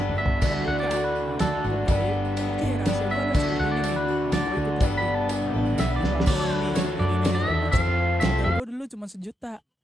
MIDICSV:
0, 0, Header, 1, 6, 480
1, 0, Start_track
1, 0, Key_signature, 2, "major"
1, 0, Tempo, 487013
1, 417, Time_signature, 3, 2, 24, 8
1, 8474, End_track
2, 0, Start_track
2, 0, Title_t, "Clean electric guitar"
2, 0, Program_c, 0, 27
2, 177, Note_on_c, 0, 76, 104
2, 644, Note_off_c, 0, 76, 0
2, 667, Note_on_c, 0, 78, 92
2, 780, Note_off_c, 0, 78, 0
2, 787, Note_on_c, 0, 74, 94
2, 1017, Note_off_c, 0, 74, 0
2, 1026, Note_on_c, 0, 71, 95
2, 1373, Note_off_c, 0, 71, 0
2, 1384, Note_on_c, 0, 69, 108
2, 1616, Note_off_c, 0, 69, 0
2, 3066, Note_on_c, 0, 76, 107
2, 3532, Note_off_c, 0, 76, 0
2, 3544, Note_on_c, 0, 78, 96
2, 3658, Note_off_c, 0, 78, 0
2, 3662, Note_on_c, 0, 74, 92
2, 3897, Note_off_c, 0, 74, 0
2, 3905, Note_on_c, 0, 71, 97
2, 4255, Note_off_c, 0, 71, 0
2, 4269, Note_on_c, 0, 74, 106
2, 4500, Note_off_c, 0, 74, 0
2, 4903, Note_on_c, 0, 83, 107
2, 5071, Note_off_c, 0, 83, 0
2, 5071, Note_on_c, 0, 81, 101
2, 5229, Note_off_c, 0, 81, 0
2, 5229, Note_on_c, 0, 80, 94
2, 5393, Note_off_c, 0, 80, 0
2, 5393, Note_on_c, 0, 79, 98
2, 5551, Note_off_c, 0, 79, 0
2, 5551, Note_on_c, 0, 78, 91
2, 5703, Note_off_c, 0, 78, 0
2, 5713, Note_on_c, 0, 76, 91
2, 5864, Note_off_c, 0, 76, 0
2, 5874, Note_on_c, 0, 74, 98
2, 6171, Note_off_c, 0, 74, 0
2, 6183, Note_on_c, 0, 74, 95
2, 6304, Note_on_c, 0, 71, 91
2, 6307, Note_off_c, 0, 74, 0
2, 6655, Note_on_c, 0, 73, 86
2, 6674, Note_off_c, 0, 71, 0
2, 6721, Note_off_c, 0, 73, 0
2, 6893, Note_on_c, 0, 74, 100
2, 7231, Note_off_c, 0, 74, 0
2, 7242, Note_on_c, 0, 76, 104
2, 7601, Note_off_c, 0, 76, 0
2, 7605, Note_on_c, 0, 77, 106
2, 8077, Note_off_c, 0, 77, 0
2, 8081, Note_on_c, 0, 76, 101
2, 8317, Note_off_c, 0, 76, 0
2, 8321, Note_on_c, 0, 77, 98
2, 8474, Note_off_c, 0, 77, 0
2, 8474, End_track
3, 0, Start_track
3, 0, Title_t, "Overdriven electric guitar"
3, 0, Program_c, 1, 29
3, 0, Note_on_c, 1, 71, 84
3, 417, Note_off_c, 1, 71, 0
3, 446, Note_on_c, 1, 69, 97
3, 1376, Note_on_c, 1, 50, 73
3, 1409, Note_off_c, 1, 69, 0
3, 1413, Note_on_c, 1, 69, 80
3, 1845, Note_off_c, 1, 50, 0
3, 1882, Note_off_c, 1, 69, 0
3, 1893, Note_on_c, 1, 71, 101
3, 2826, Note_off_c, 1, 71, 0
3, 2855, Note_on_c, 1, 71, 83
3, 3306, Note_off_c, 1, 71, 0
3, 3338, Note_on_c, 1, 69, 103
3, 4258, Note_on_c, 1, 50, 80
3, 4294, Note_off_c, 1, 69, 0
3, 4298, Note_on_c, 1, 69, 85
3, 4726, Note_off_c, 1, 50, 0
3, 4760, Note_off_c, 1, 69, 0
3, 4769, Note_on_c, 1, 71, 93
3, 5703, Note_off_c, 1, 71, 0
3, 5730, Note_on_c, 1, 71, 88
3, 6183, Note_off_c, 1, 71, 0
3, 6195, Note_on_c, 1, 66, 103
3, 6406, Note_on_c, 1, 69, 80
3, 6412, Note_off_c, 1, 66, 0
3, 6424, Note_on_c, 1, 66, 81
3, 6445, Note_on_c, 1, 62, 59
3, 6658, Note_off_c, 1, 62, 0
3, 6664, Note_off_c, 1, 66, 0
3, 6676, Note_on_c, 1, 66, 81
3, 6683, Note_off_c, 1, 69, 0
3, 7131, Note_on_c, 1, 50, 90
3, 7145, Note_off_c, 1, 66, 0
3, 7157, Note_on_c, 1, 66, 98
3, 7370, Note_off_c, 1, 66, 0
3, 7382, Note_on_c, 1, 66, 68
3, 7601, Note_off_c, 1, 50, 0
3, 7606, Note_off_c, 1, 66, 0
3, 7618, Note_on_c, 1, 57, 104
3, 7855, Note_on_c, 1, 69, 82
3, 7874, Note_on_c, 1, 65, 83
3, 7887, Note_on_c, 1, 60, 73
3, 8082, Note_off_c, 1, 57, 0
3, 8093, Note_off_c, 1, 60, 0
3, 8094, Note_on_c, 1, 57, 79
3, 8102, Note_off_c, 1, 65, 0
3, 8115, Note_off_c, 1, 69, 0
3, 8474, Note_off_c, 1, 57, 0
3, 8474, End_track
4, 0, Start_track
4, 0, Title_t, "Steel-string acoustic guitar"
4, 0, Program_c, 2, 25
4, 0, Note_on_c, 2, 55, 64
4, 0, Note_on_c, 2, 59, 67
4, 0, Note_on_c, 2, 62, 70
4, 0, Note_on_c, 2, 69, 75
4, 152, Note_off_c, 2, 69, 0
4, 164, Note_on_c, 2, 69, 50
4, 169, Note_off_c, 2, 55, 0
4, 169, Note_off_c, 2, 62, 0
4, 177, Note_off_c, 2, 59, 0
4, 181, Note_on_c, 2, 62, 46
4, 196, Note_on_c, 2, 59, 39
4, 405, Note_on_c, 2, 50, 76
4, 410, Note_off_c, 2, 62, 0
4, 411, Note_off_c, 2, 69, 0
4, 411, Note_on_c, 2, 52, 83
4, 413, Note_off_c, 2, 59, 0
4, 417, Note_on_c, 2, 57, 83
4, 422, Note_on_c, 2, 62, 85
4, 430, Note_on_c, 2, 66, 79
4, 876, Note_off_c, 2, 52, 0
4, 888, Note_on_c, 2, 52, 66
4, 893, Note_off_c, 2, 50, 0
4, 896, Note_off_c, 2, 57, 0
4, 900, Note_on_c, 2, 57, 63
4, 905, Note_off_c, 2, 66, 0
4, 909, Note_off_c, 2, 62, 0
4, 913, Note_on_c, 2, 62, 64
4, 922, Note_on_c, 2, 66, 76
4, 1358, Note_off_c, 2, 52, 0
4, 1370, Note_on_c, 2, 52, 62
4, 1378, Note_off_c, 2, 57, 0
4, 1382, Note_on_c, 2, 57, 69
4, 1389, Note_off_c, 2, 66, 0
4, 1391, Note_off_c, 2, 62, 0
4, 1395, Note_on_c, 2, 62, 65
4, 1401, Note_on_c, 2, 66, 68
4, 1594, Note_off_c, 2, 66, 0
4, 1605, Note_on_c, 2, 66, 50
4, 1613, Note_off_c, 2, 62, 0
4, 1616, Note_off_c, 2, 52, 0
4, 1622, Note_off_c, 2, 57, 0
4, 1625, Note_on_c, 2, 62, 44
4, 1641, Note_on_c, 2, 57, 41
4, 1854, Note_off_c, 2, 66, 0
4, 1856, Note_on_c, 2, 55, 82
4, 1859, Note_off_c, 2, 57, 0
4, 1863, Note_on_c, 2, 59, 97
4, 1864, Note_off_c, 2, 62, 0
4, 1876, Note_on_c, 2, 62, 90
4, 1877, Note_on_c, 2, 69, 103
4, 2322, Note_off_c, 2, 55, 0
4, 2334, Note_on_c, 2, 55, 68
4, 2337, Note_off_c, 2, 59, 0
4, 2348, Note_on_c, 2, 59, 79
4, 2353, Note_off_c, 2, 62, 0
4, 2357, Note_on_c, 2, 62, 75
4, 2364, Note_off_c, 2, 69, 0
4, 2368, Note_on_c, 2, 69, 78
4, 2560, Note_off_c, 2, 69, 0
4, 2571, Note_on_c, 2, 69, 60
4, 2579, Note_off_c, 2, 55, 0
4, 2580, Note_off_c, 2, 62, 0
4, 2586, Note_off_c, 2, 59, 0
4, 2592, Note_on_c, 2, 62, 51
4, 2606, Note_on_c, 2, 59, 47
4, 2811, Note_off_c, 2, 59, 0
4, 2813, Note_on_c, 2, 55, 70
4, 2818, Note_off_c, 2, 69, 0
4, 2823, Note_on_c, 2, 59, 71
4, 2828, Note_off_c, 2, 62, 0
4, 2839, Note_on_c, 2, 62, 71
4, 2846, Note_on_c, 2, 69, 81
4, 3036, Note_off_c, 2, 69, 0
4, 3048, Note_on_c, 2, 69, 53
4, 3056, Note_off_c, 2, 62, 0
4, 3059, Note_off_c, 2, 55, 0
4, 3064, Note_off_c, 2, 59, 0
4, 3068, Note_on_c, 2, 62, 44
4, 3083, Note_on_c, 2, 59, 41
4, 3285, Note_on_c, 2, 50, 85
4, 3293, Note_off_c, 2, 59, 0
4, 3293, Note_off_c, 2, 62, 0
4, 3294, Note_on_c, 2, 52, 78
4, 3297, Note_off_c, 2, 69, 0
4, 3297, Note_on_c, 2, 57, 80
4, 3305, Note_on_c, 2, 62, 77
4, 3310, Note_on_c, 2, 66, 95
4, 3757, Note_off_c, 2, 52, 0
4, 3769, Note_on_c, 2, 52, 65
4, 3773, Note_off_c, 2, 57, 0
4, 3776, Note_off_c, 2, 50, 0
4, 3777, Note_on_c, 2, 57, 62
4, 3787, Note_off_c, 2, 62, 0
4, 3788, Note_off_c, 2, 66, 0
4, 3791, Note_on_c, 2, 62, 70
4, 3800, Note_on_c, 2, 66, 72
4, 3998, Note_off_c, 2, 66, 0
4, 4010, Note_on_c, 2, 66, 57
4, 4017, Note_off_c, 2, 52, 0
4, 4018, Note_off_c, 2, 62, 0
4, 4022, Note_off_c, 2, 57, 0
4, 4030, Note_on_c, 2, 62, 46
4, 4043, Note_on_c, 2, 57, 39
4, 4253, Note_on_c, 2, 52, 64
4, 4254, Note_off_c, 2, 57, 0
4, 4258, Note_off_c, 2, 66, 0
4, 4262, Note_off_c, 2, 62, 0
4, 4266, Note_on_c, 2, 57, 64
4, 4273, Note_on_c, 2, 62, 67
4, 4287, Note_on_c, 2, 66, 75
4, 4736, Note_off_c, 2, 52, 0
4, 4740, Note_on_c, 2, 55, 89
4, 4743, Note_off_c, 2, 57, 0
4, 4746, Note_on_c, 2, 59, 86
4, 4755, Note_off_c, 2, 62, 0
4, 4756, Note_off_c, 2, 66, 0
4, 4758, Note_on_c, 2, 62, 104
4, 4760, Note_on_c, 2, 69, 103
4, 5198, Note_off_c, 2, 55, 0
4, 5210, Note_off_c, 2, 59, 0
4, 5210, Note_on_c, 2, 55, 65
4, 5222, Note_on_c, 2, 59, 69
4, 5223, Note_off_c, 2, 62, 0
4, 5233, Note_off_c, 2, 69, 0
4, 5235, Note_on_c, 2, 62, 73
4, 5245, Note_on_c, 2, 69, 80
4, 5445, Note_off_c, 2, 69, 0
4, 5456, Note_on_c, 2, 69, 55
4, 5458, Note_off_c, 2, 55, 0
4, 5464, Note_off_c, 2, 59, 0
4, 5465, Note_off_c, 2, 62, 0
4, 5477, Note_on_c, 2, 62, 48
4, 5490, Note_on_c, 2, 59, 41
4, 5693, Note_on_c, 2, 55, 66
4, 5694, Note_off_c, 2, 59, 0
4, 5701, Note_off_c, 2, 69, 0
4, 5706, Note_off_c, 2, 62, 0
4, 5706, Note_on_c, 2, 59, 68
4, 5718, Note_on_c, 2, 62, 62
4, 5728, Note_on_c, 2, 69, 71
4, 5926, Note_off_c, 2, 69, 0
4, 5938, Note_on_c, 2, 69, 50
4, 5939, Note_off_c, 2, 55, 0
4, 5945, Note_off_c, 2, 59, 0
4, 5945, Note_off_c, 2, 62, 0
4, 5957, Note_on_c, 2, 62, 48
4, 5971, Note_on_c, 2, 59, 41
4, 6175, Note_on_c, 2, 50, 82
4, 6181, Note_off_c, 2, 69, 0
4, 6182, Note_off_c, 2, 62, 0
4, 6182, Note_on_c, 2, 54, 88
4, 6187, Note_off_c, 2, 59, 0
4, 6191, Note_on_c, 2, 57, 81
4, 6194, Note_on_c, 2, 62, 83
4, 6199, Note_on_c, 2, 69, 95
4, 6634, Note_off_c, 2, 54, 0
4, 6646, Note_on_c, 2, 54, 65
4, 6657, Note_off_c, 2, 57, 0
4, 6658, Note_off_c, 2, 62, 0
4, 6659, Note_off_c, 2, 50, 0
4, 6661, Note_on_c, 2, 57, 68
4, 6670, Note_on_c, 2, 62, 71
4, 6678, Note_off_c, 2, 69, 0
4, 6682, Note_on_c, 2, 69, 72
4, 7114, Note_off_c, 2, 54, 0
4, 7122, Note_off_c, 2, 57, 0
4, 7126, Note_on_c, 2, 54, 62
4, 7134, Note_on_c, 2, 57, 66
4, 7137, Note_off_c, 2, 62, 0
4, 7146, Note_off_c, 2, 69, 0
4, 7148, Note_on_c, 2, 62, 68
4, 7157, Note_on_c, 2, 69, 75
4, 7361, Note_off_c, 2, 69, 0
4, 7373, Note_off_c, 2, 54, 0
4, 7373, Note_on_c, 2, 69, 52
4, 7377, Note_off_c, 2, 57, 0
4, 7381, Note_off_c, 2, 62, 0
4, 7393, Note_on_c, 2, 62, 48
4, 7407, Note_on_c, 2, 57, 47
4, 7607, Note_on_c, 2, 53, 87
4, 7614, Note_off_c, 2, 57, 0
4, 7616, Note_off_c, 2, 69, 0
4, 7618, Note_on_c, 2, 60, 83
4, 7620, Note_off_c, 2, 62, 0
4, 7624, Note_on_c, 2, 65, 95
4, 7631, Note_on_c, 2, 69, 99
4, 8076, Note_off_c, 2, 53, 0
4, 8088, Note_on_c, 2, 53, 74
4, 8090, Note_off_c, 2, 60, 0
4, 8100, Note_off_c, 2, 65, 0
4, 8102, Note_on_c, 2, 60, 74
4, 8104, Note_off_c, 2, 69, 0
4, 8113, Note_on_c, 2, 65, 75
4, 8127, Note_on_c, 2, 69, 80
4, 8319, Note_off_c, 2, 69, 0
4, 8331, Note_on_c, 2, 69, 58
4, 8332, Note_off_c, 2, 53, 0
4, 8335, Note_off_c, 2, 65, 0
4, 8339, Note_off_c, 2, 60, 0
4, 8346, Note_on_c, 2, 65, 50
4, 8362, Note_on_c, 2, 60, 44
4, 8474, Note_off_c, 2, 60, 0
4, 8474, Note_off_c, 2, 65, 0
4, 8474, Note_off_c, 2, 69, 0
4, 8474, End_track
5, 0, Start_track
5, 0, Title_t, "Fingered electric bass"
5, 0, Program_c, 3, 33
5, 0, Note_on_c, 3, 31, 100
5, 376, Note_off_c, 3, 31, 0
5, 411, Note_on_c, 3, 38, 95
5, 643, Note_off_c, 3, 38, 0
5, 665, Note_on_c, 3, 38, 91
5, 1347, Note_off_c, 3, 38, 0
5, 1387, Note_on_c, 3, 38, 96
5, 1498, Note_off_c, 3, 38, 0
5, 1619, Note_on_c, 3, 32, 92
5, 1846, Note_off_c, 3, 32, 0
5, 1852, Note_on_c, 3, 31, 96
5, 2541, Note_off_c, 3, 31, 0
5, 2591, Note_on_c, 3, 31, 107
5, 3272, Note_off_c, 3, 31, 0
5, 3299, Note_on_c, 3, 38, 100
5, 3530, Note_off_c, 3, 38, 0
5, 3548, Note_on_c, 3, 38, 97
5, 4230, Note_off_c, 3, 38, 0
5, 4257, Note_on_c, 3, 38, 98
5, 4375, Note_off_c, 3, 38, 0
5, 4501, Note_on_c, 3, 38, 85
5, 4731, Note_off_c, 3, 38, 0
5, 4737, Note_on_c, 3, 31, 96
5, 5424, Note_off_c, 3, 31, 0
5, 5462, Note_on_c, 3, 33, 85
5, 5680, Note_off_c, 3, 33, 0
5, 5699, Note_on_c, 3, 35, 88
5, 5918, Note_off_c, 3, 35, 0
5, 5942, Note_on_c, 3, 37, 90
5, 6159, Note_off_c, 3, 37, 0
5, 6183, Note_on_c, 3, 38, 97
5, 6865, Note_off_c, 3, 38, 0
5, 6902, Note_on_c, 3, 42, 103
5, 7356, Note_off_c, 3, 42, 0
5, 7384, Note_on_c, 3, 40, 97
5, 7610, Note_off_c, 3, 40, 0
5, 7620, Note_on_c, 3, 41, 114
5, 8074, Note_off_c, 3, 41, 0
5, 8100, Note_on_c, 3, 36, 101
5, 8326, Note_off_c, 3, 36, 0
5, 8337, Note_on_c, 3, 41, 106
5, 8474, Note_off_c, 3, 41, 0
5, 8474, End_track
6, 0, Start_track
6, 0, Title_t, "Drums"
6, 93, Note_on_c, 9, 47, 69
6, 192, Note_off_c, 9, 47, 0
6, 254, Note_on_c, 9, 43, 104
6, 353, Note_off_c, 9, 43, 0
6, 410, Note_on_c, 9, 54, 93
6, 413, Note_on_c, 9, 49, 93
6, 413, Note_on_c, 9, 51, 67
6, 414, Note_on_c, 9, 36, 113
6, 508, Note_off_c, 9, 54, 0
6, 512, Note_off_c, 9, 49, 0
6, 512, Note_off_c, 9, 51, 0
6, 513, Note_off_c, 9, 36, 0
6, 775, Note_on_c, 9, 54, 29
6, 874, Note_off_c, 9, 54, 0
6, 894, Note_on_c, 9, 54, 95
6, 895, Note_on_c, 9, 51, 69
6, 993, Note_off_c, 9, 54, 0
6, 994, Note_off_c, 9, 51, 0
6, 1138, Note_on_c, 9, 54, 30
6, 1236, Note_off_c, 9, 54, 0
6, 1373, Note_on_c, 9, 51, 69
6, 1376, Note_on_c, 9, 54, 92
6, 1383, Note_on_c, 9, 38, 84
6, 1472, Note_off_c, 9, 51, 0
6, 1474, Note_off_c, 9, 54, 0
6, 1482, Note_off_c, 9, 38, 0
6, 1617, Note_on_c, 9, 54, 28
6, 1716, Note_off_c, 9, 54, 0
6, 1851, Note_on_c, 9, 51, 74
6, 1855, Note_on_c, 9, 54, 85
6, 1856, Note_on_c, 9, 36, 111
6, 1950, Note_off_c, 9, 51, 0
6, 1953, Note_off_c, 9, 54, 0
6, 1955, Note_off_c, 9, 36, 0
6, 2214, Note_on_c, 9, 54, 29
6, 2313, Note_off_c, 9, 54, 0
6, 2332, Note_on_c, 9, 54, 88
6, 2336, Note_on_c, 9, 51, 76
6, 2430, Note_off_c, 9, 54, 0
6, 2435, Note_off_c, 9, 51, 0
6, 2573, Note_on_c, 9, 54, 29
6, 2671, Note_off_c, 9, 54, 0
6, 2814, Note_on_c, 9, 51, 71
6, 2814, Note_on_c, 9, 54, 88
6, 2824, Note_on_c, 9, 38, 87
6, 2913, Note_off_c, 9, 51, 0
6, 2913, Note_off_c, 9, 54, 0
6, 2923, Note_off_c, 9, 38, 0
6, 3058, Note_on_c, 9, 54, 27
6, 3156, Note_off_c, 9, 54, 0
6, 3296, Note_on_c, 9, 49, 101
6, 3299, Note_on_c, 9, 36, 117
6, 3300, Note_on_c, 9, 54, 85
6, 3395, Note_off_c, 9, 49, 0
6, 3398, Note_off_c, 9, 36, 0
6, 3399, Note_off_c, 9, 54, 0
6, 3780, Note_on_c, 9, 51, 69
6, 3781, Note_on_c, 9, 54, 91
6, 3879, Note_off_c, 9, 51, 0
6, 3880, Note_off_c, 9, 54, 0
6, 4022, Note_on_c, 9, 54, 30
6, 4121, Note_off_c, 9, 54, 0
6, 4258, Note_on_c, 9, 54, 97
6, 4260, Note_on_c, 9, 51, 67
6, 4270, Note_on_c, 9, 38, 80
6, 4356, Note_off_c, 9, 54, 0
6, 4359, Note_off_c, 9, 51, 0
6, 4368, Note_off_c, 9, 38, 0
6, 4505, Note_on_c, 9, 54, 31
6, 4603, Note_off_c, 9, 54, 0
6, 4735, Note_on_c, 9, 51, 72
6, 4739, Note_on_c, 9, 36, 115
6, 4744, Note_on_c, 9, 54, 94
6, 4834, Note_off_c, 9, 51, 0
6, 4838, Note_off_c, 9, 36, 0
6, 4843, Note_off_c, 9, 54, 0
6, 5217, Note_on_c, 9, 51, 66
6, 5217, Note_on_c, 9, 54, 110
6, 5315, Note_off_c, 9, 54, 0
6, 5316, Note_off_c, 9, 51, 0
6, 5339, Note_on_c, 9, 54, 33
6, 5438, Note_off_c, 9, 54, 0
6, 5572, Note_on_c, 9, 54, 30
6, 5671, Note_off_c, 9, 54, 0
6, 5695, Note_on_c, 9, 54, 103
6, 5701, Note_on_c, 9, 51, 68
6, 5711, Note_on_c, 9, 38, 87
6, 5794, Note_off_c, 9, 54, 0
6, 5800, Note_off_c, 9, 51, 0
6, 5810, Note_off_c, 9, 38, 0
6, 5817, Note_on_c, 9, 54, 33
6, 5916, Note_off_c, 9, 54, 0
6, 5934, Note_on_c, 9, 54, 33
6, 5953, Note_on_c, 9, 38, 67
6, 6033, Note_off_c, 9, 54, 0
6, 6052, Note_off_c, 9, 38, 0
6, 6111, Note_on_c, 9, 38, 88
6, 6170, Note_on_c, 9, 54, 105
6, 6182, Note_on_c, 9, 36, 117
6, 6182, Note_on_c, 9, 57, 127
6, 6210, Note_off_c, 9, 38, 0
6, 6269, Note_off_c, 9, 54, 0
6, 6280, Note_off_c, 9, 36, 0
6, 6281, Note_off_c, 9, 57, 0
6, 6657, Note_on_c, 9, 54, 109
6, 6661, Note_on_c, 9, 51, 86
6, 6671, Note_on_c, 9, 38, 95
6, 6755, Note_off_c, 9, 54, 0
6, 6759, Note_off_c, 9, 51, 0
6, 6769, Note_off_c, 9, 38, 0
6, 6778, Note_on_c, 9, 54, 33
6, 6877, Note_off_c, 9, 54, 0
6, 7141, Note_on_c, 9, 54, 93
6, 7145, Note_on_c, 9, 51, 86
6, 7154, Note_on_c, 9, 38, 93
6, 7240, Note_off_c, 9, 54, 0
6, 7243, Note_off_c, 9, 51, 0
6, 7253, Note_off_c, 9, 38, 0
6, 7613, Note_on_c, 9, 54, 95
6, 7620, Note_on_c, 9, 51, 93
6, 7623, Note_on_c, 9, 36, 124
6, 7712, Note_off_c, 9, 54, 0
6, 7719, Note_off_c, 9, 51, 0
6, 7721, Note_off_c, 9, 36, 0
6, 8090, Note_on_c, 9, 54, 101
6, 8104, Note_on_c, 9, 51, 83
6, 8114, Note_on_c, 9, 38, 96
6, 8189, Note_off_c, 9, 54, 0
6, 8202, Note_off_c, 9, 51, 0
6, 8212, Note_off_c, 9, 38, 0
6, 8474, End_track
0, 0, End_of_file